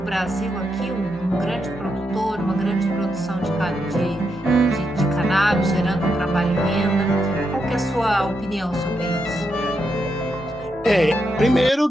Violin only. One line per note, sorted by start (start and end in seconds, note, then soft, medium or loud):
0.25 1.27 E4 soft
1.31 1.80 F4 soft
1.85 2.33 E4 soft
2.38 3.38 C5 soft
3.41 3.90 D5 medium
3.93 4.93 C5 medium
4.97 5.46 B4 medium
5.49 5.98 C5 medium
6.02 6.51 D5 medium
6.55 7.04 E5 medium
7.08 7.59 F5 medium
7.61 8.47 E5 soft
8.72 8.97 C5 medium
8.99 9.27 F5 medium
9.25 9.51 E5 medium
9.52 9.79 D5 medium
9.79 10.57 C5 medium
10.85 10.93 E5 medium
11.11 11.19 A5 medium
11.38 11.62 G5 medium
11.63 11.69 F5 medium